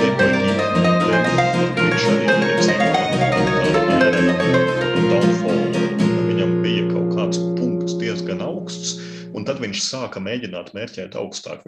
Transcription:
0.00 0.17 A#4 medium
0.00 0.20 D5 medium
0.18 0.62 G2 medium
0.18 0.39 C3 medium
0.18 0.32 G4 medium
0.18 0.33 C5 medium
0.22 0.39 G3 medium
0.22 0.39 A#3 medium
0.22 0.39 E4 medium
0.22 0.39 G4 medium
0.33 0.57 A#4 medium
0.33 0.58 D5 medium
0.48 0.57 C3 medium
0.48 0.57 G3 medium
0.48 0.57 A#3 medium
0.48 0.58 E4 medium
0.48 0.58 G4 medium
0.58 0.84 C5 medium
0.58 0.83 D#5 medium
0.73 1.15 F2 medium
0.73 0.92 F3 medium
0.73 0.92 A#3 medium
0.73 0.92 D#4 medium
0.73 0.92 F4 medium
0.73 0.92 A#4 medium
0.84 1.10 C5 medium
0.84 1.13 D#5 medium
1.00 1.09 F3 medium
1.00 1.10 A#3 medium
1.00 1.10 D#4 medium
1.00 1.10 F4 medium
1.00 1.10 A#4 medium
1.11 1.23 G#4 medium
1.11 1.25 C5 medium
1.23 1.68 C2 medium
1.23 1.44 F3 medium
1.23 1.44 A#3 medium
1.23 1.44 D#4 medium
1.23 1.44 F4 medium
1.23 1.44 A#4 medium
1.23 1.37 C5 medium
1.23 1.38 D#5 medium
1.37 1.65 C5 medium
1.37 1.65 F5 medium
1.53 1.62 F3 medium
1.53 1.63 A#3 medium
1.53 1.63 D#4 medium
1.53 1.63 F4 medium
1.53 1.63 A#4 medium
1.75 2.20 A#1 medium
1.75 1.97 F3 medium
1.75 1.97 G#3 medium
1.75 1.96 C#4 medium
1.75 1.92 F4 medium
1.75 1.97 F4 medium
1.75 1.91 A#4 medium
1.75 1.97 A#4 medium
1.90 2.26 A#4 medium
1.90 2.28 C#5 medium
2.05 2.15 F3 medium
2.05 2.15 G#3 medium
2.05 2.15 C#4 medium
2.05 2.15 F4 medium
2.05 2.15 A#4 medium
2.27 2.41 G#4 medium
2.27 2.41 C5 medium
2.31 2.73 F1 medium
2.31 2.49 F3 medium
2.31 2.49 G#3 medium
2.31 2.49 C#4 medium
2.31 2.50 F4 medium
2.31 2.49 A#4 medium
2.42 2.67 A#4 medium
2.42 2.68 C#5 medium
2.57 2.67 F3 medium
2.57 2.67 G#3 medium
2.57 2.68 C#4 medium
2.57 2.68 F4 medium
2.57 2.68 A#4 medium
2.68 2.78 C5 medium
2.68 2.82 D#5 medium
2.79 2.93 C#5 medium
2.79 2.94 F5 medium
2.84 3.05 D#2 medium
2.84 3.03 D#3 medium
2.84 3.03 F#3 medium
2.84 3.03 C#4 medium
2.84 3.03 D#4 medium
2.84 3.03 A#4 medium
2.94 3.20 D#5 medium
2.94 3.21 F#5 medium
3.10 3.32 C2 medium
3.10 3.21 D#3 medium
3.10 3.21 F#3 medium
3.10 3.21 C#4 medium
3.10 3.22 D#4 medium
3.10 3.22 A#4 medium
3.20 3.32 C#5 medium
3.20 3.31 F5 medium
3.32 3.58 C#2 medium
3.32 3.46 A#4 medium
3.32 3.49 D#5 medium
3.37 3.55 D#3 medium
3.37 3.55 F#3 medium
3.37 3.55 C#4 medium
3.37 3.55 D#4 medium
3.37 3.55 A#4 medium
3.46 3.74 A#4 medium
3.46 3.76 C#5 medium
3.62 3.85 D#2 medium
3.62 3.73 D#3 medium
3.62 3.74 F#3 medium
3.62 3.74 C#4 medium
3.62 3.74 D#4 medium
3.62 3.74 A#4 medium
3.74 4.01 F4 medium
3.74 4.03 A4 medium
3.88 4.31 F2 medium
3.88 4.08 F3 medium
3.88 4.08 C4 medium
3.88 4.08 D#4 medium
3.88 4.08 A4 medium
4.01 4.15 A4 medium
4.01 4.12 C5 medium
4.13 4.26 F3 medium
4.13 4.29 A4 medium
4.13 4.29 C#5 medium
4.17 4.26 C4 medium
4.17 4.27 D#4 medium
4.17 4.27 A4 medium
4.29 4.40 C5 medium
4.29 4.39 D#5 medium
4.40 4.84 C2 medium
4.40 4.60 F3 medium
4.40 4.60 C4 medium
4.40 4.61 D#4 medium
4.40 4.54 A4 medium
4.40 4.61 A4 medium
4.40 4.53 C#5 medium
4.54 4.79 A4 medium
4.54 4.82 C5 medium
4.67 4.78 F3 medium
4.67 4.78 C4 medium
4.67 4.78 D#4 medium
4.67 4.78 A4 medium
4.80 5.68 F4 medium
4.80 5.69 A#4 medium
4.95 5.37 A#1 medium
4.95 5.14 F3 medium
4.95 5.14 G#3 medium
4.95 5.14 C#4 medium
4.95 5.14 F4 medium
4.95 5.14 A#4 medium
5.21 5.31 F3 medium
5.21 5.31 G#3 medium
5.21 5.32 C#4 medium
5.21 5.32 F4 medium
5.21 5.32 A#4 medium
5.47 5.89 F1 medium
5.47 5.66 F3 medium
5.47 5.66 G#3 medium
5.47 5.66 C#4 medium
5.47 5.66 F4 medium
5.47 5.67 A#4 medium
5.73 5.84 F3 medium
5.73 5.84 G#3 medium
5.73 5.84 C#4 medium
5.73 5.84 F4 medium
5.73 5.85 A#4 medium
5.98 9.57 A#1 medium
5.98 9.61 A#2 medium
5.98 9.61 F3 medium
5.98 9.61 G#3 medium
5.98 9.61 C#4 medium
5.98 9.62 F4 medium
5.98 9.62 A#4 medium

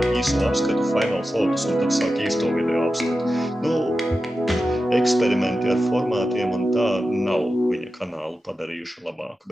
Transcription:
0.00 0.17 B1 medium
0.00 0.26 F#3 medium
0.00 4.45 B3 medium
0.00 0.16 D#4 loud
0.00 0.17 F#4 loud
0.00 0.17 B4 loud
0.00 2.22 D#5 medium
0.00 finger snap loud
0.00 closed hi-hat medium
0.15 closed hi-hat medium
0.27 0.47 C#2 medium
0.27 2.24 C#3 medium
0.27 4.45 G#3 medium
0.27 1.07 C#4 loud
0.27 4.45 E4 medium
0.27 1.07 E4 medium
0.27 1.07 B4 loud
0.27 finger snap medium
0.40 closed hi-hat medium
1.02 finger snap loud
1.39 1.52 C#4 loud
1.39 1.52 E4 medium
1.39 1.52 C#5 loud
1.63 2.16 C#4 medium
1.63 2.16 E4 medium
1.63 2.16 B4 loud
2.01 finger snap loud
2.25 4.46 B2 medium
2.25 2.85 B3 loud
2.25 2.85 E4 medium
2.25 2.85 G#4 loud
2.25 finger snap medium
3.00 3.13 B3 loud
3.00 3.13 E4 medium
3.00 3.13 G#4 loud
3.00 finger snap loud
3.24 3.44 B3 medium
3.24 3.44 E4 medium
3.24 3.45 G#4 loud
3.62 3.75 B3 medium
3.62 3.75 E4 medium
3.62 3.75 B4 medium
3.86 4.13 B3 loud
3.86 4.13 E4 medium
3.86 4.13 G#4 loud
3.99 finger snap loud
4.24 finger snap medium
4.36 4.48 B3 medium
4.36 4.49 E4 medium
4.36 4.49 G#4 loud
4.49 7.70 B2 medium
4.49 7.70 B3 medium
4.49 7.70 D#4 medium
4.49 7.70 F#4 medium
4.49 7.70 F#5 medium
4.49 snare medium
4.49 clap medium
4.49 floor tom medium

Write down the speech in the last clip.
īso apskatu, final photos, un tad sāk īsto video apskatu. Nu, eksperimenti ar formātiem un tā nav viņa kanālu padarījuši labāku,